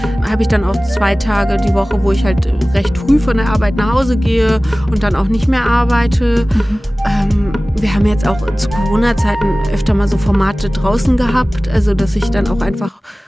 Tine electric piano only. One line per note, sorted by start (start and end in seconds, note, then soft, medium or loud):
0.00 3.04 A#3 medium
2.84 4.08 F3 medium
3.04 4.21 A#3 medium
4.26 5.49 D#3 medium
7.07 8.30 D3 medium
7.54 8.77 D#3 medium
9.42 10.65 D3 medium
10.82 12.05 F3 medium
12.22 12.66 A#3 medium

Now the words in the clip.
habe ich dann auch zwei Tage die Woche, wo ich halt recht früh von der Arbeit nach Hause gehe und dann auch nicht mehr arbeite. Mhm. Ähm, wir haben jetzt auch zu Corona-Zeiten öfter mal so Formate draußen gehabt, also dass ich dann auch einfach